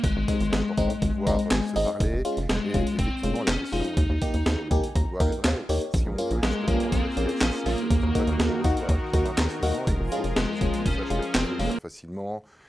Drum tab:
HH |x-xxx-xxx-xxx-ox|x-xxx-xxx-xxx-ox|x-xxx-xxx-xxx-ox|x-xxx-xxx-xxx-ox|
CP |------------x---|------------x---|------------x---|------------x---|
SD |----o-------o---|----o-------o---|----o-------o---|----o-------o---|
BD |o-o---o-o-o-----|o-----o-o-------|o-o---o-o-o-----|o-----o-o-------|

HH |x-xxx-xxx-xxx-ox|x-xxx-xxx-xxx-ox|
CP |------------x---|------------x---|
SD |----o-------o---|----o-------o---|
BD |o-o---o-o-o-----|o-----o-o-------|